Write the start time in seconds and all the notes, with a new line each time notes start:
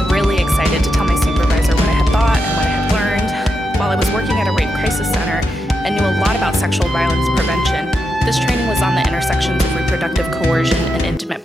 Already playing: E6
0.08 D2 D3 A3 D4 F#4 A4 F#5 D6, kick, floor tom
0.24 kick
0.38 D2, kick, floor tom
0.52 kick
0.65 D3 A3 D4 F#4, kick, snare, clap, floor tom
0.80 kick
0.93 A3 D4 F#4, kick, floor tom
1.08 kick
1.21 D3 A3 D4 F#4 D6, kick, floor tom
1.36 kick
1.43 kick
1.50 B5, kick, clap, floor tom
1.57 kick
1.64 kick
1.71 kick
1.78 D3 A3 D4 F#4 C6, kick, snare, clap, floor tom
1.86 kick
1.93 kick
2.00 kick
2.06 A1 D6, kick, floor tom
2.14 kick
2.21 kick
2.28 kick
2.34 G1 G3 B3 D4 G4 A4 B4 G5 A5, kick, floor tom, crash
2.62 floor tom
2.90 G3 B3 D4 A4 G5, kick, snare, clap
3.18 floor tom
3.46 G5, kick, floor tom
3.74 G2 B3 D4 A4 F#5, floor tom
4.02 G1 G3 B3 D4 A4 G5, kick, snare, clap
4.30 G2 B3 D4 A4 B5, floor tom
4.58 G1 G3 B3 D4 A4 G5, kick, floor tom
4.86 F#5, floor tom
5.13 G3 B3 D4 A4, kick, snare, clap
5.42 floor tom
5.70 G5, kick, floor tom
5.97 G2 B3 D4 A4, floor tom
6.26 G1 G3 D4 A4, kick, snare, clap
6.53 G2 B3 D4 A4, floor tom
6.81 C2 C3 G3 C4 E4 G4 C5 G5 C6, kick, floor tom
7.10 C6, floor tom
7.37 G3 E4 C6, kick, snare, clap
7.65 G5, floor tom
7.85 G5
7.93 A5, kick, floor tom
8.20 C3 C4 E4 G4, floor tom
8.48 C2 G3 C4 E4 G4, kick, snare, clap
8.76 C3 C4 E4 G4, floor tom
9.04 C2 C3 G3 C4 E4 G4 G5, kick, floor tom
9.32 floor tom
9.59 G3 C4 E4 G5, kick, snare, clap
9.88 floor tom
10.16 E5, kick, floor tom
10.42 C3 C4 E4 G4, floor tom
10.71 C2 G3 C4 E4 G4, kick, snare, clap
10.99 G#1 C4 E4 G4, floor tom